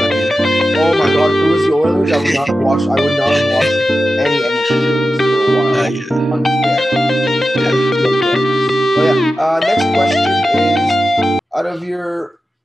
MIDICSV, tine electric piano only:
0, 0, Header, 1, 2, 480
1, 0, Start_track
1, 0, Key_signature, -2, "minor"
1, 0, Tempo, 634249
1, 1259, Time_signature, 4, 2, 24, 8
1, 8621, End_track
2, 0, Start_track
2, 0, Title_t, "Tine electric piano"
2, 0, Program_c, 0, 4
2, 0, Note_on_c, 0, 43, 79
2, 0, Note_on_c, 0, 58, 68
2, 0, Note_on_c, 0, 62, 73
2, 0, Note_on_c, 0, 65, 72
2, 0, Note_on_c, 0, 69, 92
2, 179, Note_off_c, 0, 43, 0
2, 180, Note_off_c, 0, 58, 0
2, 180, Note_off_c, 0, 62, 0
2, 180, Note_off_c, 0, 65, 0
2, 180, Note_off_c, 0, 69, 0
2, 291, Note_on_c, 0, 43, 75
2, 291, Note_on_c, 0, 58, 72
2, 292, Note_on_c, 0, 62, 76
2, 293, Note_on_c, 0, 65, 69
2, 296, Note_on_c, 0, 72, 91
2, 684, Note_off_c, 0, 43, 0
2, 684, Note_off_c, 0, 58, 0
2, 684, Note_off_c, 0, 62, 0
2, 685, Note_off_c, 0, 65, 0
2, 686, Note_off_c, 0, 72, 0
2, 779, Note_on_c, 0, 43, 71
2, 781, Note_on_c, 0, 58, 64
2, 781, Note_on_c, 0, 62, 70
2, 783, Note_on_c, 0, 65, 65
2, 783, Note_on_c, 0, 69, 84
2, 1252, Note_off_c, 0, 43, 0
2, 1252, Note_off_c, 0, 58, 0
2, 1253, Note_off_c, 0, 62, 0
2, 1253, Note_off_c, 0, 65, 0
2, 1254, Note_off_c, 0, 69, 0
2, 1387, Note_on_c, 0, 43, 84
2, 1390, Note_on_c, 0, 62, 79
2, 1391, Note_on_c, 0, 58, 74
2, 1392, Note_on_c, 0, 65, 78
2, 1392, Note_on_c, 0, 69, 94
2, 1756, Note_off_c, 0, 43, 0
2, 1757, Note_off_c, 0, 58, 0
2, 1757, Note_off_c, 0, 62, 0
2, 1758, Note_off_c, 0, 65, 0
2, 1758, Note_off_c, 0, 69, 0
2, 1875, Note_on_c, 0, 43, 95
2, 1877, Note_on_c, 0, 58, 82
2, 1879, Note_on_c, 0, 65, 81
2, 1880, Note_on_c, 0, 62, 82
2, 1880, Note_on_c, 0, 72, 95
2, 2345, Note_off_c, 0, 43, 0
2, 2346, Note_off_c, 0, 58, 0
2, 2347, Note_off_c, 0, 62, 0
2, 2347, Note_off_c, 0, 65, 0
2, 2347, Note_off_c, 0, 72, 0
2, 2464, Note_on_c, 0, 43, 65
2, 2465, Note_on_c, 0, 62, 58
2, 2466, Note_on_c, 0, 58, 53
2, 2467, Note_on_c, 0, 65, 61
2, 2468, Note_on_c, 0, 69, 65
2, 2851, Note_off_c, 0, 43, 0
2, 2852, Note_off_c, 0, 58, 0
2, 2852, Note_off_c, 0, 62, 0
2, 2852, Note_off_c, 0, 65, 0
2, 2853, Note_off_c, 0, 69, 0
2, 2942, Note_on_c, 0, 43, 64
2, 2943, Note_on_c, 0, 58, 65
2, 2945, Note_on_c, 0, 65, 60
2, 2946, Note_on_c, 0, 62, 66
2, 2947, Note_on_c, 0, 69, 79
2, 3182, Note_off_c, 0, 43, 0
2, 3182, Note_off_c, 0, 58, 0
2, 3183, Note_off_c, 0, 65, 0
2, 3184, Note_off_c, 0, 62, 0
2, 3184, Note_off_c, 0, 69, 0
2, 3556, Note_on_c, 0, 58, 70
2, 3557, Note_on_c, 0, 48, 81
2, 3558, Note_on_c, 0, 62, 72
2, 3560, Note_on_c, 0, 63, 76
2, 3561, Note_on_c, 0, 67, 86
2, 4026, Note_off_c, 0, 48, 0
2, 4026, Note_off_c, 0, 58, 0
2, 4027, Note_off_c, 0, 62, 0
2, 4027, Note_off_c, 0, 63, 0
2, 4028, Note_off_c, 0, 67, 0
2, 4140, Note_on_c, 0, 58, 71
2, 4141, Note_on_c, 0, 48, 68
2, 4142, Note_on_c, 0, 63, 69
2, 4143, Note_on_c, 0, 62, 65
2, 4144, Note_on_c, 0, 67, 82
2, 4529, Note_off_c, 0, 58, 0
2, 4530, Note_off_c, 0, 48, 0
2, 4530, Note_off_c, 0, 63, 0
2, 4531, Note_off_c, 0, 62, 0
2, 4531, Note_off_c, 0, 67, 0
2, 4618, Note_on_c, 0, 48, 86
2, 4621, Note_on_c, 0, 58, 79
2, 4621, Note_on_c, 0, 62, 80
2, 4622, Note_on_c, 0, 63, 82
2, 4622, Note_on_c, 0, 70, 98
2, 5092, Note_off_c, 0, 48, 0
2, 5093, Note_off_c, 0, 58, 0
2, 5093, Note_off_c, 0, 62, 0
2, 5094, Note_off_c, 0, 63, 0
2, 5094, Note_off_c, 0, 70, 0
2, 5236, Note_on_c, 0, 48, 72
2, 5236, Note_on_c, 0, 58, 70
2, 5238, Note_on_c, 0, 62, 69
2, 5238, Note_on_c, 0, 63, 71
2, 5240, Note_on_c, 0, 67, 75
2, 5601, Note_off_c, 0, 48, 0
2, 5601, Note_off_c, 0, 58, 0
2, 5601, Note_off_c, 0, 62, 0
2, 5602, Note_off_c, 0, 63, 0
2, 5603, Note_off_c, 0, 67, 0
2, 5714, Note_on_c, 0, 48, 75
2, 5715, Note_on_c, 0, 58, 74
2, 5715, Note_on_c, 0, 62, 65
2, 5716, Note_on_c, 0, 63, 67
2, 5719, Note_on_c, 0, 67, 79
2, 6184, Note_off_c, 0, 48, 0
2, 6185, Note_off_c, 0, 58, 0
2, 6185, Note_off_c, 0, 62, 0
2, 6185, Note_off_c, 0, 63, 0
2, 6187, Note_off_c, 0, 67, 0
2, 6302, Note_on_c, 0, 48, 61
2, 6304, Note_on_c, 0, 62, 56
2, 6305, Note_on_c, 0, 58, 57
2, 6306, Note_on_c, 0, 63, 59
2, 6307, Note_on_c, 0, 67, 68
2, 6690, Note_off_c, 0, 48, 0
2, 6691, Note_off_c, 0, 62, 0
2, 6692, Note_off_c, 0, 58, 0
2, 6692, Note_off_c, 0, 63, 0
2, 6693, Note_off_c, 0, 67, 0
2, 6783, Note_on_c, 0, 58, 71
2, 6783, Note_on_c, 0, 62, 68
2, 6784, Note_on_c, 0, 48, 72
2, 6786, Note_on_c, 0, 63, 67
2, 6788, Note_on_c, 0, 67, 80
2, 7022, Note_off_c, 0, 58, 0
2, 7022, Note_off_c, 0, 62, 0
2, 7023, Note_off_c, 0, 48, 0
2, 7023, Note_off_c, 0, 63, 0
2, 7024, Note_off_c, 0, 67, 0
2, 7391, Note_on_c, 0, 43, 80
2, 7394, Note_on_c, 0, 58, 66
2, 7394, Note_on_c, 0, 62, 75
2, 7394, Note_on_c, 0, 65, 71
2, 7394, Note_on_c, 0, 69, 85
2, 7863, Note_off_c, 0, 43, 0
2, 7864, Note_off_c, 0, 58, 0
2, 7864, Note_off_c, 0, 62, 0
2, 7864, Note_off_c, 0, 65, 0
2, 7864, Note_off_c, 0, 69, 0
2, 7975, Note_on_c, 0, 43, 70
2, 7976, Note_on_c, 0, 58, 70
2, 7977, Note_on_c, 0, 62, 69
2, 7977, Note_on_c, 0, 72, 83
2, 7979, Note_on_c, 0, 65, 68
2, 8366, Note_off_c, 0, 43, 0
2, 8367, Note_off_c, 0, 58, 0
2, 8367, Note_off_c, 0, 62, 0
2, 8367, Note_off_c, 0, 72, 0
2, 8368, Note_off_c, 0, 65, 0
2, 8458, Note_on_c, 0, 43, 77
2, 8458, Note_on_c, 0, 62, 70
2, 8459, Note_on_c, 0, 58, 67
2, 8460, Note_on_c, 0, 65, 76
2, 8463, Note_on_c, 0, 69, 85
2, 8621, Note_off_c, 0, 43, 0
2, 8621, Note_off_c, 0, 58, 0
2, 8621, Note_off_c, 0, 62, 0
2, 8621, Note_off_c, 0, 65, 0
2, 8621, Note_off_c, 0, 69, 0
2, 8621, End_track
0, 0, End_of_file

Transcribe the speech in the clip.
I mean, oh my I god, mean, if it was the Oilers, I would not have watched. I would not have watched any Edmonton games for a while. Uh, yeah. Unfair. Yeah. unfair. So yeah. Uh, next question is, out of your